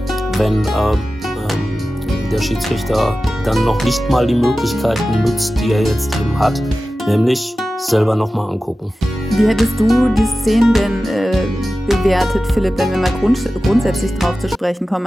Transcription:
Already playing: F#1 A#3 F#4 C5 C#5
0.06 C#4 F#4 A#4, tambourine
0.34 F#3 C#4 F#4 A#4, clap
0.64 C#2 C#4 F#4 G#4 A#4, tambourine
0.92 F#3 C#4 F#4 A#4, kick
1.21 F#1 C#4 F#4 A#4, tambourine
1.49 F#3 C#4 D#4 F#4 A#4, clap
1.79 F1, tambourine
2.06 F#1 F#3 A#3 C#4 F#4 A#4 C#5, kick
2.37 C#4 D#4 F#4 A#4, tambourine
2.55 F4
2.65 F#1 F#3 C#4 F#4 A#4, clap
2.94 C#4 F#4 A#4, tambourine
3.24 F#1 F#3 C#4 F#4 A#4, kick
3.51 C#4 F#4 A#4, tambourine
3.56 B4
3.80 F#3 A#3 C#4 F#4 A#4 C#5, clap
3.85 C#5
4.09 C#2 C#3 F3 G#3 C#4 D#4 F4 G#4, kick, tambourine
4.13 D5
4.20 D#5
4.43 G#4
4.57 A#4
4.68 G#3 C#4 D#4 G#4, tambourine
4.97 C#3 F3 G#3 C#4 D#4 G#4, clap
5.13 F4
5.26 G#1 G#3 C#4 D#4 G#4, tambourine
5.56 G#3 C#4 D#4 G#4, kick
5.70 D#4
5.84 C#2 G#3 C#4 D#4 F4 G#4, tambourine
6.12 C#3 F3 G#3 C#4 D#4 G#4, clap
6.41 B1 C#4 F4 G#4, tambourine
6.71 kick, crash
7.00 F4
7.58 F#4
7.88 F4
9.01 F#1 F#3 C#4 F#4 A#4, kick
9.30 C#4 F#4 A#4, tambourine
9.59 F#1 F#3 C#4 F#4 A#4, kick, clap
9.89 F#4, tambourine
10.17 G#4, kick
10.47 C#4 F#4 A#4, tambourine
10.61 A#4
10.76 F#3 C#4 F#4 A#4, kick, clap
11.04 C#4 F#4 A#4, tambourine
11.32 F#1 F#3 C#4 F#4 A#4, kick
11.62 C#4 F#4 A#4, tambourine
11.91 F#1 F#3 C#4 F#4 A#4, kick, clap
12.20 A#4, tambourine
12.50 kick
12.77 F#1 C#4 F#4 G#4 A#4, tambourine
12.94 F#4
13.06 F#3 C#4 F#4 A#4, kick, clap
13.35 C#4 F#4 A#4, tambourine
13.64 G#1 G#2 C#3 F#3 C#4 F#4 G#4, kick
13.92 F#3 C#4 F#4 G#4, tambourine
14.20 G#1 F#3 C#4 F#4 G#4, kick, clap
14.24 F#4
14.50 A#4, tambourine

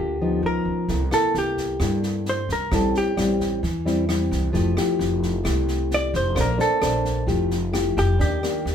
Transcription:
Already playing: D2 D3 A#3 F4 G4 A4
0.21 F3 B3 D#4
0.43 C#2 A#4
0.65 C#2
0.88 C2 C3 A#3 E4 A4, kick, snare
1.11 A#3 E4 A4, cross-stick, snare
1.34 C2, snare
1.38 G4
1.57 kick, snare
1.80 G2 A#3 E4 A4, kick, cross-stick, snare
2.03 snare
2.26 C5, snare
2.49 C2 A#4, kick, snare
2.71 A1 A2 G3 C4 E4 A4, kick, cross-stick, snare
2.95 G4, snare
3.17 A1 G3 C4 E4, cross-stick, snare
3.40 kick, snare
3.63 E2 E3, kick, snare
3.85 G3 C4 E4, snare
4.09 G3 C4 E4, cross-stick, snare
4.31 C2, kick, snare
4.53 F1 F3 A3 E4 G4, kick, snare
4.77 A3 E4 G4, cross-stick, snare
4.99 F1, snare
5.22 kick, snare
5.44 C2 C3 A3 E4 G4, kick, cross-stick, snare
5.68 snare
5.91 D5, snare
6.14 F1 C5, kick, snare
6.35 A#1 A#3 D4 A4 C5, kick, cross-stick, snare
6.41 A#4
6.58 D4 A4 C5, snare
6.81 A#1 D4 A4 C5, cross-stick, snare
7.05 kick, snare
7.27 F1 F3 A3 E4 G4, kick, snare
7.51 snare
7.72 A3 E4 G4, cross-stick, snare
7.97 F1 G4, kick, snare
8.19 D#2 D#3 A#3 D4 G4, kick, snare
8.43 A#3 D4 G4, cross-stick, snare
8.65 D#2, snare

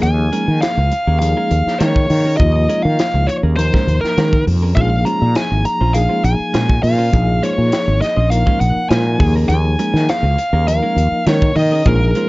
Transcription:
Already playing: F3 A#3 D#4 G#4
0.03 D#2 G#5, closed hi-hat
0.18 muted clean electric guitar stroke
0.32 G#3 C#4 G#4 A#4, closed hi-hat
0.48 D#3, muted clean electric guitar stroke
0.61 F5, snare, closed hi-hat
0.77 C#2, muted clean electric guitar stroke
0.92 muted clean electric guitar stroke, closed hi-hat
1.07 D#2 C#4 G#4 A#4
1.19 F3 A#3 D#4 G#4 F5, muted clean electric guitar stroke, closed hi-hat
1.37 G#3 C#4 G#4 A#4
1.51 D#2, closed hi-hat
1.67 muted fretless electric bass stroke, snare
1.78 D#3 G#3 C#4 G#4 A#4 C#5, snare, closed hi-hat
1.96 kick
2.10 D#3, muted clean electric guitar stroke, open hi-hat
2.25 C#4 G#4 A#4
2.37 D#2 F3 A#3 D#4 F4 D#5, kick, closed hi-hat
2.55 muted clean electric guitar stroke
2.69 G#3 C#4 G#4 A#4, closed hi-hat
2.82 D#3 F5, muted clean electric guitar stroke
2.99 snare, closed hi-hat
3.14 C#2, muted clean electric guitar stroke
3.27 C#5, muted clean electric guitar stroke, closed hi-hat
3.43 D#2 C#4 G#4 A#4
3.56 F3 A#3 D#4 A#4 C5, muted clean electric guitar stroke, closed hi-hat
3.74 G#3 C#4 G#4 A#4, kick, snare
3.87 D#2, closed hi-hat
4.01 A#4, muted fretless electric bass stroke, snare
4.17 D#3 G#3 C#4 G#4 A#4, snare, closed hi-hat
4.33 muted clean electric guitar stroke, kick
4.47 F2, muted clean electric guitar stroke, open hi-hat
4.62 C#4 G#4 A#4
4.75 A#1 F3 G#3 A#3 C#4 D#4 F4 G#4 C5 F5, kick, closed hi-hat
4.92 muted clean electric guitar stroke
5.05 G#3 C#4 F4 C5 A#5, closed hi-hat
5.21 A#2, muted clean electric guitar stroke
5.35 G#5, snare, closed hi-hat
5.51 G#1, muted clean electric guitar stroke
5.65 A#5, muted clean electric guitar stroke, closed hi-hat
5.81 A#1 C#4 F4 C5
5.94 F3 A#3 D#4 G#4 F5, muted clean electric guitar stroke, closed hi-hat
6.09 G#3 C#4 F4 C5
6.24 A#1 G#5, muted clean electric guitar stroke, closed hi-hat
6.53 A#2 G#3 C#4 F4 C5, snare, closed hi-hat
6.69 muted clean electric guitar stroke, kick
6.83 A#2 F5, muted clean electric guitar stroke, open hi-hat
6.98 C#4 F4 C5
7.12 A#1 F3 A#3 D#4 G#4, kick, closed hi-hat
7.28 muted clean electric guitar stroke
7.42 G#3 C#4 F4 C5 C#5, closed hi-hat
7.58 A#2, muted clean electric guitar stroke
7.72 snare, closed hi-hat
7.88 G#1, muted clean electric guitar stroke
8.01 D#5, muted clean electric guitar stroke, snare, closed hi-hat
8.16 A#1 C#4 F4 C5
8.29 F3 A#3 D#4 A#4 F5, muted clean electric guitar stroke, closed hi-hat
8.46 G#3 C#4 F4 C5, kick
8.60 A#1 F#5, muted clean electric guitar stroke, closed hi-hat
8.76 muted fretless electric bass stroke
8.89 A#2 G#3 C#4 F4 C5 G#5, snare, closed hi-hat
9.06 muted clean electric guitar stroke
9.18 D#2 F3 A#3 D#4 G#4, muted clean electric guitar stroke, kick, open hi-hat
9.36 C#4 G#4 A#4
9.49 D#2 G#5, closed hi-hat
9.65 muted clean electric guitar stroke
9.79 G#3 C#4 G#4 A#4, closed hi-hat
9.94 D#3, muted clean electric guitar stroke, snare
10.09 F5, snare, closed hi-hat
10.23 C#2, muted clean electric guitar stroke
10.38 muted clean electric guitar stroke, closed hi-hat
10.53 D#2 C#4 G#4 A#4
10.67 F3 A#3 D#4 A#4 F5, muted clean electric guitar stroke, closed hi-hat
10.83 G#3 C#4 G#4 A#4
10.96 D#2, muted clean electric guitar stroke, closed hi-hat
11.12 muted fretless electric bass stroke
11.26 D#3 G#3 C#4 G#4 A#4 C#5, snare, closed hi-hat
11.42 muted clean electric guitar stroke, kick
11.56 D#3 D#5, muted clean electric guitar stroke, open hi-hat
11.72 C#4 G#4 A#4
11.85 A#1 F3 G#3 A#3 C#4 D#4 F4 G#4 A#4 C5, kick, closed hi-hat
12.01 muted clean electric guitar stroke
12.15 G#3 C#4 F4 C5, closed hi-hat

